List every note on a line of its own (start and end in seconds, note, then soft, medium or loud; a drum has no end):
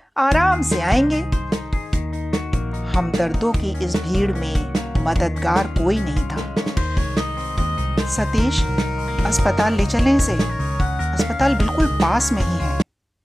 0.31 0.89 D#2 medium
0.31 1.93 D#3 medium
0.31 kick loud
0.31 closed hi-hat medium
0.52 1.11 G#4 medium
0.52 closed hi-hat medium
0.71 1.31 C5 medium
0.71 snare medium
0.71 closed hi-hat medium
0.92 1.69 C2 medium
0.92 1.53 D#4 medium
0.92 kick medium
0.92 closed hi-hat medium
1.12 1.72 G#4 medium
1.12 closed hi-hat medium
1.32 1.97 C5 medium
1.32 kick medium
1.32 closed hi-hat medium
1.52 2.12 D#4 medium
1.52 snare loud
1.52 closed hi-hat medium
1.73 1.97 G#4 medium
1.73 kick medium
1.73 open hi-hat medium
1.93 2.51 D#2 loud
1.93 3.53 D#3 medium
1.93 kick loud
1.93 closed hi-hat medium
2.13 2.73 D#4 medium
2.13 closed hi-hat medium
2.33 2.93 F#4 medium
2.33 snare medium
2.33 closed hi-hat medium
2.53 3.30 A#1 medium
2.53 3.13 A#3 medium
2.53 kick medium
2.53 closed hi-hat medium
2.73 3.33 D#4 medium
2.73 closed hi-hat medium
2.93 3.58 F#4 medium
2.93 kick medium
2.93 closed hi-hat medium
3.13 3.58 A#3 medium
3.13 snare loud
3.13 closed hi-hat medium
3.34 3.74 D#4 medium
3.34 kick medium
3.34 open hi-hat medium
3.54 4.12 D#2 loud
3.54 5.15 D#3 medium
3.54 kick loud
3.54 closed hi-hat medium
3.74 4.35 C#4 medium
3.74 closed hi-hat medium
3.94 4.54 F#4 medium
3.94 snare loud
3.94 closed hi-hat medium
4.14 4.91 C2 medium
4.14 4.75 A#3 medium
4.14 kick medium
4.14 closed hi-hat medium
4.35 4.94 C#4 medium
4.35 closed hi-hat medium
4.55 5.20 F#4 medium
4.55 kick medium
4.55 closed hi-hat medium
4.75 5.20 A#3 medium
4.75 snare loud
4.75 closed hi-hat medium
4.95 5.13 A#1 medium
4.95 5.20 C#4 medium
4.95 kick medium
4.95 open hi-hat medium
5.16 5.73 D#2 loud
5.16 6.77 D#3 medium
5.16 kick loud
5.16 closed hi-hat medium
5.36 5.95 C#4 medium
5.36 closed hi-hat medium
5.56 6.15 F4 medium
5.56 snare medium
5.56 closed hi-hat medium
5.76 6.53 C2 medium
5.76 6.36 G#3 medium
5.76 kick medium
5.76 closed hi-hat medium
5.96 6.55 C#4 medium
5.96 closed hi-hat medium
6.16 6.81 F4 medium
6.16 kick medium
6.16 closed hi-hat medium
6.36 6.81 G#3 medium
6.36 snare medium
6.57 6.81 C#4 medium
6.57 snare medium
6.66 snare medium
6.76 7.07 D#2 loud
6.76 8.38 D#3 medium
6.76 6.98 C5 loud
6.76 kick loud
6.76 crash loud
6.97 7.56 G#3 medium
6.97 7.18 C#5 medium
6.97 kick loud
6.97 hi-hat pedal medium
6.97 open hi-hat medium
7.07 7.55 C2 loud
7.17 7.77 D#4 medium
7.17 7.56 D#5 medium
7.17 snare medium
7.17 hi-hat pedal medium
7.17 open hi-hat medium
7.37 8.42 C4 medium
7.37 hi-hat pedal medium
7.37 open hi-hat medium
7.57 7.75 D#2 loud
7.57 7.96 G#3 medium
7.57 7.99 D#5 loud
7.57 kick medium
7.57 hi-hat pedal medium
7.57 open hi-hat medium
7.78 8.12 C2 medium
7.78 8.18 D#4 medium
7.78 hi-hat pedal medium
7.78 open hi-hat medium
7.98 8.42 G#3 medium
7.98 8.40 C5 medium
7.98 snare loud
7.98 hi-hat pedal medium
7.98 open hi-hat loud
8.17 8.35 C#2 medium
8.17 8.78 D#4 medium
8.17 hi-hat pedal medium
8.17 open hi-hat medium
8.38 8.64 D#2 loud
8.38 9.98 D#3 medium
8.38 9.75 A#4 loud
8.38 kick loud
8.38 hi-hat pedal medium
8.38 open hi-hat loud
8.58 9.17 F#3 medium
8.58 kick loud
8.58 hi-hat pedal medium
8.58 open hi-hat medium
8.68 9.16 C2 medium
8.78 9.38 D#4 medium
8.78 snare loud
8.78 hi-hat pedal medium
8.78 open hi-hat medium
8.98 9.08 G#3 medium
8.98 hi-hat pedal medium
8.98 open hi-hat medium
9.08 10.03 A#3 medium
9.18 9.36 A#1 loud
9.18 9.58 F#3 medium
9.18 kick medium
9.18 hi-hat pedal medium
9.18 open hi-hat medium
9.38 9.80 F#1 medium
9.38 9.78 D#4 medium
9.38 kick medium
9.38 hi-hat pedal medium
9.38 open hi-hat medium
9.58 10.03 F#3 medium
9.58 snare loud
9.58 hi-hat pedal medium
9.58 open hi-hat loud
9.79 9.96 C#2 medium
9.79 10.22 D#4 medium
9.79 kick medium
9.79 hi-hat pedal medium
9.79 open hi-hat medium
9.98 10.25 D#2 loud
9.98 11.59 D#3 medium
9.98 10.82 C#5 loud
9.98 kick loud
9.98 hi-hat pedal medium
9.98 open hi-hat loud
10.19 10.79 C#4 medium
10.19 kick medium
10.19 hi-hat pedal medium
10.19 open hi-hat medium
10.29 10.55 A#1 medium
10.39 10.49 G#4 medium
10.39 snare loud
10.39 hi-hat pedal medium
10.39 open hi-hat medium
10.49 10.98 A#4 medium
10.59 10.76 C#2 loud
10.59 12.00 D#4 medium
10.59 hi-hat pedal medium
10.59 open hi-hat medium
10.79 10.97 C#2 loud
10.79 11.19 C#4 medium
10.79 11.21 F#5 loud
10.79 kick medium
10.79 hi-hat pedal medium
10.79 open hi-hat medium
10.99 11.34 D#2 medium
10.99 11.38 A#4 medium
10.99 hi-hat pedal medium
10.99 open hi-hat medium
11.19 11.64 C#4 medium
11.19 11.57 F5 loud
11.19 snare loud
11.19 hi-hat pedal medium
11.19 open hi-hat medium
11.39 11.57 C#2 medium
11.39 11.64 A#4 medium
11.39 hi-hat pedal medium
11.39 open hi-hat medium
11.59 11.86 D#2 loud
11.59 12.82 D#3 medium
11.59 12.16 D#5 loud
11.59 kick loud
11.59 hi-hat pedal medium
11.59 open hi-hat loud
11.80 12.40 G#3 medium
11.80 kick medium
11.80 hi-hat pedal medium
11.80 open hi-hat medium
11.90 12.38 C#2 medium
12.00 12.10 D#4 medium
12.00 snare loud
12.00 hi-hat pedal medium
12.00 open hi-hat medium
12.10 12.58 F4 medium
12.19 12.82 C#4 medium
12.19 12.39 C#5 loud
12.19 hi-hat pedal medium
12.19 open hi-hat medium
12.40 12.57 F2 loud
12.40 12.80 G#3 medium
12.40 12.82 C#5 medium
12.40 kick medium
12.40 hi-hat pedal medium
12.40 open hi-hat medium
12.60 12.82 C#2 loud
12.60 12.82 F4 medium
12.60 hi-hat pedal medium
12.60 open hi-hat medium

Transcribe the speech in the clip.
आराम से आएँगे। हमदर्दों की इस भीड़ में मददगार कोई नहीं था। सतीश, अस्पताल ले चलें इसे। अस्पताल बिल्कुल पास में ही है।